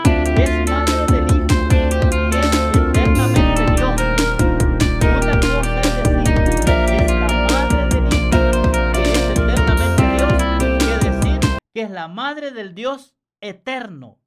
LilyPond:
<<
  \new Staff \with { instrumentName = "Pan flute" } { \time 4/4 \key d \minor \tempo 4 = 145 e''4. d''8 c''8 d''8 r4 | c''4. d''8 c''8 bes'8 a'8 c''8 | d''4. c''8 bes'8 c''8 r4 | bes'4. d''4. r4 |
e''4. d''8 c''8 d''8 r4 | c''4. d''8 c''8 bes'8 a'8 c''8 | d''4. c''8 bes'8 c''8 r4 | }
  \new Staff \with { instrumentName = "Clean electric guitar" } { \time 4/4 \key d \minor d'8 g'8 f'8 a'2 c''8 | d'8 g'8 f'8 a'4. f'4 | ees'8 a'8 g'8 bes'2 d''8 | ees'8 g'8 f'8 g'4. ees'4 |
bes'8 g'8 f'8 bes'2 d''8 | bes'8 c''8 bes'8 d''4. bes'4 | c'8 f'8 e'8 g'2 c''8 | }
  \new Staff \with { instrumentName = "Grand piano" } { \time 4/4 \key d \minor <d a c' f'>4. r4 <d a c' f'>4. | r2 r8 <d a c' f'>8. r16 <d a c' f'>16 r16 | <ees bes d' g'>4. r4 <ees bes d' f'>4. | r2 r8 <ees bes d' g'>8. r16 <ees bes d' f'>16 r16 |
<bes f' c'' d''>8 r16 <bes f' c'' d''>8 r16 <bes f' c'' d''>4. r4 | <bes f' c'' e''>4 r8 <bes f' c'' e''>4. r4 | <c c' e' g'>8 r16 <c c' e' g'>8 r16 <c c' e' a'>4. r4 | }
  \new Staff \with { instrumentName = "Ambient pad" } { \time 4/4 \key d \minor << { <d f'>1~ | <d f'>1 | <ees g'>1~ | <ees g'>1 |
<c f'>1~ | <c f'>1 | <c g'>1 | } \\ { <a c'>1~ | <a c'>1 | <bes d''>1~ | <bes d''>1~ |
<bes d''>1~ | <bes d''>1 | <g e'>1 | } >> }
  \new Staff \with { instrumentName = "808-style bass" } { \clef bass \time 4/4 \key d \minor d,8. d,4.~ d,16 d,8 d,8 d,8 | d,8. d,4.~ d,16 d,8 d,8 a,8 | ees,,8. ees,,4.~ ees,,16 ees,,8 ees,,8 ees,,8 | ees,,8. ees,,4.~ ees,,16 ees,,8 ees,,8. bes,,16 |
bes,,8. bes,,4.~ bes,,16 bes,,8 bes,,8 bes,,8 | bes,,8. bes,,4.~ bes,,16 bes,,8 bes,,8 f,8 | c,8. c,4.~ c,16 c,8 c,8 c,8 | }
  \new DrumStaff \with { instrumentName = "Drums" } \drummode { \time 4/4 <hh bd>8 hh16 bd16 hh8 hh8 <hh sn>8 <hh bd>8 <hh bd>8 <hh bd sn>8 | <hh bd>8 hh16 bd16 hh8 hh16 sn16 <hh sn>8 <hh bd>8 <hh bd>16 bd16 hho8 | <hh bd>8 hh16 bd16 hh8 hh8 <hh sn>8 <hh bd>8 <hh bd>8 <hh bd sn>8 | <hh bd>8 hh16 bd16 <hh sn>8 hh8 <hh sn>8 <hh bd>8 <hh bd>16 bd16 hh32 hh32 hh32 hh32 |
<hh bd>8 hh16 bd16 hh8 hh8 <hh sn>8 <hh bd>8 <hh bd>8 <hh bd sn>8 | <hh bd>8 hh16 bd16 hh8 hh16 sn16 <hh sn>8 <hh bd>8 <hh bd>16 bd16 hho8 | <hh bd>8 hh16 bd16 hh8 hh8 <hh sn>8 <hh bd>8 <hh bd>8 <hh bd sn>8 | }
>>